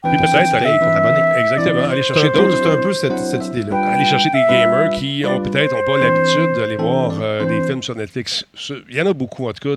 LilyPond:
<<
  \new Staff \with { instrumentName = "Flute" } { \time 6/8 \key c \major \tempo 4. = 65 g''4 e''4. d''8 | c''2~ c''8 r8 | g''4 e''4 r8 d''8 | c''2~ c''8 r8 |
c''8 r2 r8 | }
  \new Staff \with { instrumentName = "Tine electric piano" } { \time 6/8 \key c \major << { r2. | r2 fis''8 e''8 | r2. | r2 g''8 d''8 |
r2. | } \\ { <e c' d' b'>8. r8 <e c' d' b'>8. r8 <e c' d' e'>8 | r8. <fis c' d' e' c''>8. r8 <fis c' d' e' c''>8. r16 | <g d' f' b'>8. r8 <g d' f' b'>8. r8 <g d' f' b'>8 | r8. <e c' d' c''>8. r8 <e c' d' a'>8. r16 |
<e c' d' c''>8 r2 r8 | } >> }
>>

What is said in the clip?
Puis peut-être aller- pour t'abonner. Exactement. Aller chercher d'autres. c'est un peu cette, cette idée-là. aller chercher des gamers qui ont peut-être ont pas l'habitude d'aller voir euh, des films sur Netflix. Il y en a beaucoup, en tout cas.